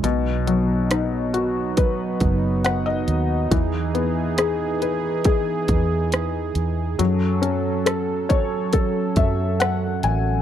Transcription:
<<
  \new Staff \with { instrumentName = "Felt piano" } { \time 4/4 \key b \mixolydian \tempo 4 = 69 << { r2. fis''16 dis''8. | r1 | r2 r8 e''8 fis''8 gis''8 | } \\ { b,8 fis8 dis'8 fis'8 b'2 | e8 b8 gis'8 b'8 gis'2 | fis8 cis'8 a'8 cis''8 a'2 | } >> }
  \new Staff \with { instrumentName = "Analog synth pad" } { \time 4/4 \key b \mixolydian <fis b dis'>1 | <e gis'>1 | <fis cis' a'>1 | }
  \new Staff \with { instrumentName = "Fingered electric bass" } { \clef bass \time 4/4 \key b \mixolydian b,,2~ b,,8 fis,,4 dis,8 | e,2~ e,8 e,4 e,8 | fis,2~ fis,8 fis,4 a,,8 | }
  \new DrumStaff \with { instrumentName = "Drums" } \drummode { \time 4/4 hh8 hh8 <hh ss>8 hh8 <hh bd>8 <hh bd>8 <hh ss>8 hh8 | <hh bd>8 hh8 <hh ss>8 hh8 <hh bd>8 <hh bd>8 <hh ss>8 hh8 | hh8 hh8 <hh ss>8 <hh bd>8 <hh bd>8 <hh bd>8 <hh ss>8 hh8 | }
>>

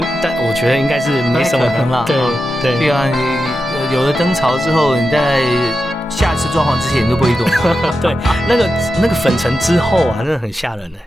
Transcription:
<<
  \new Staff \with { instrumentName = "Lead electric guitar" } { \time 6/8 \key e \major \tempo 4. = 58 e''4. e''4 r8 | d''4. c''8 d''4 | e''8 e''4 cis''4 r8 | cis''4. b'4 r8 |
e''4. e''4 r8 | }
  \new Staff \with { instrumentName = "Clean electric guitar" } { \time 6/8 \key e \major <e gis b e'>4. <e gis b e'>8 <e gis b e'>8 <gis b e'>8 | <c e g d' e'>4. <c e g d' e'>8 <e g d' e'>8 <g d' e'>8 | <a, e a cis' e'>4. <a, e a cis' e'>8 <e a cis' e'>8 <a cis' e'>8 | <e gis b e'>4. <e gis b e'>8 <e gis b e'>8 <gis b e'>8 |
<e gis b e'>4. <e gis b e'>8 <e gis b e'>8 <gis b e'>8 | }
  \new Staff \with { instrumentName = "Picked electric bass" } { \clef bass \time 6/8 \key e \major r2. | r2. | r2. | e,,8 e,,8 e,,4 e,,8 e,,8 |
e,,8 e,,8 e,,8 e,,8 e,,4 | }
  \new DrumStaff \with { instrumentName = "Drums" } \drummode { \time 6/8 r4. r4. | r4. r4. | r4. r4. | <hh bd>8 hh8 hh8 <hh sn>8 hh8 hh8 |
<hh bd>8 hh8 hh8 <hh sn>8 hh8 hh8 | }
>>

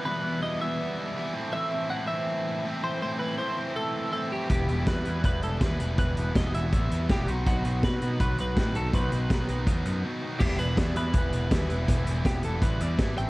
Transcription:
<<
  \new Staff \with { instrumentName = "Clean electric guitar" } { \time 4/4 \key e \minor \tempo 4 = 162 b'4 dis''8 e''2 r8 | e''4 fis''8 e''2 c''8 | c''8 b'8 c''4 a'4 a'8 g'8 | g'4 b'4 b'8 a'8 b'4 |
b'4 dis''8 e''4. g'8 fis'8 | fis'4 b'4 b'8 b'4 a'8 | b'2. r4 | g'8 b'8 d''8 b'2~ b'8~ |
b'8 r8 g'8 a'8 b'8 d''4 g''8 | }
  \new Staff \with { instrumentName = "Overdriven electric guitar" } { \time 4/4 \key e \minor <e, b, e g b e'>8 <e g b e'>8 <e, b, e g b e'>8 <e g b e'>4. <e g b e'>8 <a, e a c' e'>8 | <a, e a c' e'>8 <a c' e'>8 <a, e a c' e'>8 <a c' e'>4. <e a c' e'>8 <a c' e'>8 | <a, e a c' e'>8 <a c' e'>8 <a, e a c' e'>8 <a c' e'>4. <e a c' e'>8 <a c' e'>8 | <e, b, e g b e'>8 <e g b e'>8 <e, b, e g b e'>8 <e g b e'>4. <e g b e'>8 <e g b e'>8 |
<e, b, e g b e'>8 <e g b e'>8 <e, b, e g b e'>8 <e g b e'>4. <e g b e'>8 <b, fis b dis' fis'>8 | <b, fis b dis' fis'>8 <b dis' fis'>8 <b, fis b dis' fis'>8 <b dis' fis'>4. <fis b dis' fis'>8 <b dis' fis'>8 | <b, fis b dis' fis'>8 <b dis' fis'>8 <b, fis b dis' fis'>8 <b dis' fis'>4. <fis b dis' fis'>8 <b dis' fis'>8 | <e, b, e g b e'>8 <e g b e'>8 <e, b, e g b e'>8 <e g b e'>4. <e g b e'>8 <e g b e'>8 |
<e, b, e g b e'>8 <e g b e'>8 <e, b, e g b e'>8 <e g b e'>4. <e g b e'>8 <a, e a c' e'>8 | }
  \new Staff \with { instrumentName = "Overdriven electric guitar" } { \time 4/4 \key e \minor <e g b e'>8 <g b e'>8 <e g b e'>8 <g b e'>4. <e g b e'>8 <a, e a c' e'>8 | <a, e a c' e'>8 <a c' e'>8 <e a c' e'>8 <a c' e'>4. <a, e a c' e'>8 <a c' e'>8 | <a, e a c' e'>8 <a c' e'>8 <e a c' e'>8 <a c' e'>4. <a, e a c' e'>8 <a c' e'>8 | <e g b e'>8 <g b e'>8 <e g b e'>8 <g b e'>4. <e g b e'>8 <g b e'>8 |
<e g b e'>8 <g b e'>8 <e g b e'>8 <g b e'>4. <e g b e'>8 <b, dis fis b dis'>8 | <b, dis fis b dis'>8 <fis b dis'>8 <dis fis b dis'>8 <fis b dis'>4. <b, dis fis b dis'>8 <fis b dis'>8 | <b, dis fis b dis'>8 <fis b dis'>8 <dis fis b dis'>8 <fis b dis'>4. <b, dis fis b dis'>8 <fis b dis'>8 | <e g b e'>8 <g b e'>8 <e g b e'>8 <g b e'>4. <e g b e'>8 <g b e'>8 |
<e g b e'>8 <g b e'>8 <e g b e'>8 <g b e'>4. <e g b e'>8 <a, e a c' e'>8 | }
  \new Staff \with { instrumentName = "Picked electric bass" } { \clef bass \time 4/4 \key e \minor r1 | r1 | r1 | e,,8 e,,8 e,8 e,8 e,,8 e,,8 dis,8 e,,8 |
e,,8 e,,8 e,,8 e,,8 a,,8 e,8 e,,8 b,,8 | b,,8 b,,8 b,8 b,8 b,,8 b,,8 a,8 b,,8 | b,,8 b,,8 r8 b,,8 e,8 fis,8 r4 | e,,8 e,,8 e,8 e,8 e,,8 e,,8 dis,8 e,,8 |
e,,8 e,,8 e,,8 e,,8 a,,8 e,8 gis,,8 a,,8 | }
  \new DrumStaff \with { instrumentName = "Drums" } \drummode { \time 4/4 r4 r4 r4 r4 | r4 r4 r4 r4 | r4 r4 r4 r4 | <hh bd>8 hh8 <hh bd sn>8 hh8 <hh bd>8 hh8 <hh bd sn>8 hh8 |
<hh bd>8 hh8 <hh bd sn>8 hh8 <hh bd>8 hh8 <hh bd sn>8 hh8 | <hh bd>8 hh8 <hh bd sn>8 hh8 <hh bd>8 hh8 <hh bd sn>8 hh8 | <hh bd>8 hh8 <hh bd sn>8 hh8 <hh bd>8 hh8 r4 | <cymc bd>8 hh8 <hh bd sn>8 hh8 <hh bd>8 hh8 <hh bd sn>8 hh8 |
<hh bd>8 hh8 <hh bd sn>8 hh8 <hh bd>8 hh8 <hh bd sn>8 hh8 | }
>>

